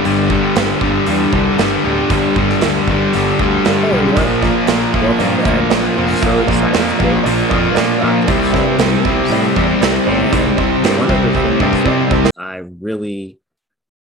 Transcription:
<<
  \new Staff \with { instrumentName = "Honky-tonk piano" } { \time 4/4 \key g \major \tempo 4 = 117 r1 | r1 | <f' bes' d''>8 <f' bes' d''>8 <f' bes' d''>8 <f' bes' e''>8 <f' bes' d''>8 <f' bes' d''>8 <f' bes' d''>8 <f' bes' c''>8 | <f' bes' e''>8 <f' bes' d''>8 <f' bes' d''>8 <f' bes' d''>8 <f' bes' d''>8 <f' bes' d''>8 <f' bes' d''>8 <f' bes' d''>8 |
<e' c'' d''>8 <e' c'' e''>8 <e' c'' e''>8 <e' c'' e''>8 <e' c'' d''>8 <e' c'' d''>8 <e' c'' d''>8 <e' c'' d''>8 | <e' c'' d''>8 <e' c'' d''>8 <e' c'' d''>8 <e' c'' e''>8 <e' c'' e''>8 <e' c'' d'' e''>8 <e' c'' d'' g''>8 <e' c'' d'' a''>8 | }
  \new Staff \with { instrumentName = "Overdriven electric guitar" } { \clef bass \time 4/4 \key g \major <g, d g>8 <g, d g>8 <g, d g>8 <g, d g>8 <g, d g>8 <g, d g>8 <g, d g>8 <g, d g>8 | <g, d g>8 <g, d g>8 <g, d g>8 <g, d g>8 <g, d g>8 <g, d g>8 <g, d g>8 <g, d g>8 | <bes, f bes>8 <bes, f bes>8 <bes, f bes>8 <bes, f bes>8 <bes, f bes>8 <bes, f bes>8 <bes, f bes>8 <bes, f bes>8 | <bes, f bes>8 <bes, f bes>8 <bes, f bes>8 <bes, f bes>8 <bes, f bes>8 <bes, f bes>8 <bes, f bes>8 <bes, f bes>8 |
<c g c'>8 <c g c'>8 <c g c'>8 <c g c'>8 <c g c'>8 <c g c'>8 <c g c'>8 <c g c'>8 | <c g c'>8 <c g c'>8 <c g c'>8 <c g c'>8 <c g c'>8 <c g c'>8 <c g c'>8 <c g c'>8 | }
  \new Staff \with { instrumentName = "Overdriven electric guitar" } { \clef bass \time 4/4 \key g \major <g, d g>8 <g, d g>8 <g, d g>8 <g, d g>8 <g, d g>8 <g, d g>8 <g, d g>8 <g, d g>8 | <g, d g>8 <g, d g>8 <g, d g>8 <g, d g>8 <g, d g>8 <g, d g>8 <g, d g>8 <g, d g>8 | <bes, f bes>8 <bes, f bes>8 <bes, f bes>8 <bes, f bes>8 <bes, f bes>8 <bes, f bes>8 <bes, f bes>8 <bes, f bes>8 | <bes, f bes>8 <bes, f bes>8 <bes, f bes>8 <bes, f bes>8 <bes, f bes>8 <bes, f bes>8 <bes, f bes>8 <bes, f bes>8 |
<c g c'>8 <c g c'>8 <c g c'>8 <c g c'>8 <c g c'>8 <c g c'>8 <c g c'>8 <c g c'>8 | <c g c'>8 <c g c'>8 <c g c'>8 <c g c'>8 <c g c'>8 <c g c'>8 <c g c'>8 <c g c'>8 | }
  \new Staff \with { instrumentName = "Picked electric bass" } { \clef bass \time 4/4 \key g \major g,,4 g,,8 g,,8 e,8 c,8 g,,8 d,,8 | g,,8 g,,8 d,8 g,,8 g,,8 d,8 g,8 b,,8 | bes,,4 bes,,8 bes,,8 g,8 d,8 bes,,8 f,,8 | bes,,8 bes,,8 f,8 bes,,8 bes,,8 f,8 bes,8 bes,8 |
c,4 c,8 c,8 a,8 e,8 c,8 g,,8 | c,8 c,8 g,8 c,8 c,8 g,8 c8 c,8 | }
  \new DrumStaff \with { instrumentName = "Drums" } \drummode { \time 4/4 hho8 bd8 <hho sn>8 bd8 hho8 bd8 <hho sn>4 | <hho bd>8 bd16 sn16 <hho sn>8 bd8 hho8 bd8 <hho sn>4 | <hho bd>8 <bd sn>8 <hho sn>8 bd8 hho8 bd8 <hho sn>4 | <hho bd>8 bd8 <hho sn>8 bd8 hho8 bd8 <hho sn>4 |
<hho bd>8 <bd sn>8 <hho sn>8 bd8 hho8 bd8 <hho sn>4 | <hho bd>8 bd8 <hho sn>8 bd8 bd8 bd16 bd16 bd8 bd16 sn16 | }
>>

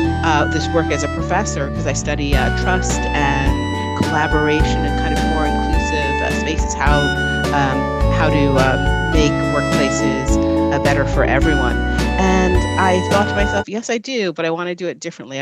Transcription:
<<
  \new Staff \with { instrumentName = "Harmonica" } { \time 4/4 \key b \minor \tempo 4 = 106 g''8 fis''8 g''8 e''8 d''4. r8 | fis''8 fis''16. g''32 a''4 b''4 fis''4 | g''2 a''4. r8 | fis''8 fis''8 d''4 cis''4 fis''4 |
e''2 cis''4. r8 | fis''8 fis''8 a''4 b''4 fis''4 | }
  \new Staff \with { instrumentName = "String section" } { \time 4/4 \key b \minor r1 | r1 | r1 | r1 |
r1 | <a' b' fis'' b''>1 | }
  \new Staff \with { instrumentName = "Clean electric guitar" } { \time 4/4 \key b \minor r1 | fis8 b8 d'8 a'8 d'8 a'8 d'8 a'8 | b8 b8 d'8 a'8 d'8 a'8 d'8 a'8 | fis8 a4 a'8 cis'8 a'8 cis'8 a'8 |
e8 a8 cis'8 a'8 cis'8 a'8 cis'8 g'16 a'16 | fis8 b8 d'8 a'8 d'8 a'8 d'8 a'8 | }
  \new Staff \with { instrumentName = "Steel-string acoustic guitar" } { \time 4/4 \key b \minor <e, b, e g d' e'>4 <e, b, e g d' e'>8 <e g d' e'>8 <d a b fis'>8 <a b fis'>8 <d a b fis'>4 | <b, fis a d' fis'>4 <b, fis a d' fis'>8 <a d' fis'>8 <fis a d' fis'>8 <a d' fis'>8 <b, fis a d' fis'>4 | <b, g a d' g'>4 <b, g a d' g'>8 <a d' g'>8 <g a d' g'>8 <a d' g'>8 <b, g a d' g'>4 | <d fis a cis' fis'>4 <d fis a cis' fis'>8 <a cis' fis'>8 <fis a cis' fis'>8 <a cis' fis'>8 <d fis a cis' fis'>4 |
<cis e a cis' e'>4 <cis e a cis' e'>8 <a cis' e'>8 <e a cis' e'>8 <a cis' e'>8 <cis e a cis' e'>4 | <b, fis a d' fis'>4 <b, fis a d' fis'>8 <a d' fis'>8 <fis a d' fis'>8 <a d' fis'>8 <b, fis a d' fis'>4 | }
  \new Staff \with { instrumentName = "Fingered electric bass" } { \clef bass \time 4/4 \key b \minor e,,2 d,4 a,,8 b,,8 | b,,2 fis,2 | b,,2 d,2 | d,2 a,,2 |
cis,2 e,4 a,,8 b,,8 | b,,2 fis,2 | }
  \new DrumStaff \with { instrumentName = "Drums" } \drummode { \time 4/4 r4 r4 r4 r4 | <cymc bd>8 hh8 <hh sn>8 hh8 <hh bd>8 hh8 <hh sn>8 <hh bd>8 | <hh bd>8 hh8 <hh sn>8 hh8 <hh bd>8 hh8 <hh sn>8 <hh bd>8 | <hh bd>8 hh8 <hh sn>8 hh8 <hh bd>8 hh8 <hh sn>8 <hh bd>8 |
<hh bd>8 hh8 <hh sn>8 hh8 <hh bd>8 hh8 <hh sn>8 <hh bd>8 | <hh bd>8 hh8 <hh sn>8 hh8 <hh bd>8 hh8 <hh sn>8 <hh bd>8 | }
>>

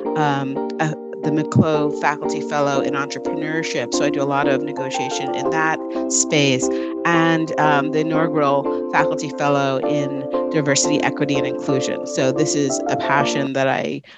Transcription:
\new Staff \with { instrumentName = "FM electric piano" } { \time 4/4 \key d \minor \tempo 4 = 89 << { r1 | r2. <c'' a''>16 <bes' g''>16 <a' f''>16 <f' d''>16~ | <f' d''>16 r2. r8. | r1 |
r2 <e' c''>16 <f' d''>8 <g' e''>16 <a' f''>16 <c'' a''>8 r16 | } \\ { <bes d' g' bes'>8 r16 <bes d' g' bes'>8. r16 <bes d' g' bes'>8 r16 <bes d' g' a'>8 r16 <bes d' g' bes'>8 r16 | <c' d' f' bes'>8 r16 <c' d' f' bes'>8. r16 <c' d' f' c''>8 r16 <c' d' f' bes'>8 r4 | <c' e' g' c''>8 r16 <c' e' g' c''>8. r16 <c' e' g' c''>8 r16 <c' e' g' c''>8 r16 <c' e' g' c''>8 r16 | <c' d' f' a' c''>8 r16 <c' d' f' a' c''>16 r16 <c' d' f' a' c''>4 r16 <c' d' f' a' d''>8 r16 <c' d' f' a' c''>8 r16 |
<c' d' f' a' c''>8 r16 <c' d' f' a' c''>16 r16 <c' d' f' a' d''>4 r4 r16 <bes d' f' bes' d''>8 | } >> }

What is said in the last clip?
um, a, the McClough Faculty Fellow in Entrepreneurship. So I do a lot of negotiation in that space and um, the inaugural Faculty Fellow in Diversity, Equity, and Inclusion. So this is a passion that I